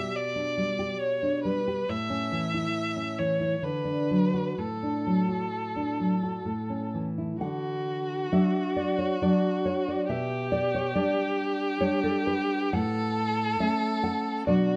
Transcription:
0.00 1.84 B2 soft
0.00 0.62 G4 soft
0.00 0.17 E5 medium
0.16 1.01 D5 medium
0.36 0.70 D4 soft
0.57 0.92 G3 soft
0.79 1.49 G4 soft
0.99 1.43 C#5 medium
1.23 1.59 D4 soft
1.44 1.81 G3 soft
1.44 1.91 B4 medium
1.68 1.90 G4 soft
1.89 3.59 A2 soft
1.89 3.20 E5 medium
2.10 2.45 C#4 soft
2.32 2.66 E3 soft
2.54 3.23 E4 soft
2.96 3.32 C#4 soft
3.19 3.55 E3 soft
3.19 3.65 C#5 medium
3.40 3.63 E4 soft
3.62 4.55 D3 soft
3.62 4.60 B4 medium
3.85 4.24 D4 soft
4.11 4.49 F#3 soft
4.34 4.58 F#4 soft
4.58 6.42 A2 soft
4.58 6.94 A4 soft
4.83 5.21 D4 soft
5.07 5.44 F#3 soft
5.29 6.04 F#4 soft
5.76 6.13 D4 soft
6.00 6.37 F#3 soft
6.23 6.46 F#4 soft
6.45 7.38 A2 soft
6.70 7.08 C#4 soft
6.94 7.32 E3 soft
7.18 7.41 E4 soft
7.41 8.29 D3 soft
7.41 10.06 F#4 medium
7.41 8.28 F#5 medium
8.32 9.17 F#3 soft
8.32 9.17 D4 soft
8.32 8.75 E5 medium
8.77 8.98 D5 medium
8.99 9.21 C#5 medium
9.21 10.06 F#3 soft
9.21 10.06 D4 soft
9.21 9.64 D5 medium
9.66 9.87 C#5 medium
9.88 10.09 D5 medium
10.09 10.93 B2 medium
10.09 12.75 G4 medium
10.09 10.51 E5 medium
10.52 10.74 D5 medium
10.74 10.95 C#5 medium
10.95 11.77 G3 soft
10.95 11.78 D4 soft
10.95 11.78 D5 medium
11.80 12.69 G3 soft
11.80 12.69 D4 soft
11.80 12.03 C#5 medium
12.04 12.27 A4 medium
12.27 12.71 B4 medium
12.73 13.57 A2 medium
12.73 14.47 A4 medium
12.73 13.56 F#5 medium
13.60 14.43 A3 soft
13.60 14.44 C#4 soft
13.60 14.01 E5 medium
14.03 14.46 F#5 medium
14.47 14.76 B2 soft
14.47 14.76 F#3 soft
14.47 14.76 D4 soft
14.47 14.76 F#4 soft
14.47 14.76 D5 medium

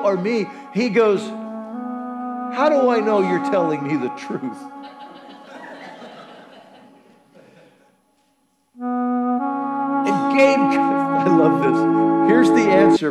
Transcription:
0.00 0.44 C#4 medium
1.09 1.75 A3 medium
1.74 3.03 B3 medium
3.01 3.96 C#4 medium
8.77 9.35 B3 medium
9.39 11.90 C#4 loud
9.39 12.97 E4 medium
10.60 12.97 A4 medium
10.84 12.97 F#5 medium
11.93 12.97 C#4 medium
12.06 12.97 C#5 medium

